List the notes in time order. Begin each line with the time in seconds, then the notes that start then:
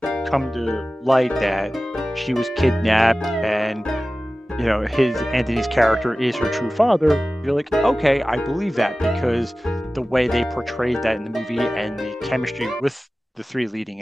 0.02 D#2 D#4 G4 A#4 D5 F5
0.40 D#4 G4 D5
0.66 D#4 G4 A#4 D5
1.06 D#4 G4
1.12 D#5
1.29 A#1 D#4 G4 A#4 D5
1.35 G4 D5
1.74 D#4 C5
1.94 A#1 D4 G4 A#4 D5
1.98 A#4
2.36 F4 D5
2.57 F2 D#4 F4 G#4 C5 D#5
2.99 G#4 F5
3.20 D#4 F4 G#4 C5 D#5
3.60 D#4 F4 C5
3.85 C2 D#4 F4 G#4 C5
3.90 D#4
4.49 C2 D#4 F4 G#4 C5
4.93 F4 D5
5.14 C2 D#4 A#4 C5 D#5
5.19 G4
5.56 G#4 F5
5.77 D#4 G4 A#4 C5
5.82 G4 E5
5.99 D#5
6.16 D#4 G4 C5
6.33 F4 D5
6.41 G2 D#4 G4 A#4 C5 D#5
6.46 G4
6.91 D5
7.06 F2 D#4 G4 A#4 C5
7.10 G4 D#5
7.71 A#1 D#4 F4 G#4 A#4 F5
8.10 D#4 F4 A#4
8.36 D#4 F4 G#4 A#4
8.74 D#4 F4 A#4
8.79 G4 D#5
9.00 F2 D#4 F4 G#4 A#4
9.04 F5
9.64 F2 D#4 F4 G#4 A#4
9.84 A#1
10.03 C2
10.16 D2
10.28 D#2 D#4 G4 A#4 D5 F5
10.68 D#4 G4 D5
10.93 D#4 G4 A#4 D5
11.33 D#4 G4 D#5
11.56 A#1 D#4 G4 A#4 D5
11.62 G4
11.98 D#4 C5
12.20 A#1 D4 G4 A#4 D5
12.61 F4 D5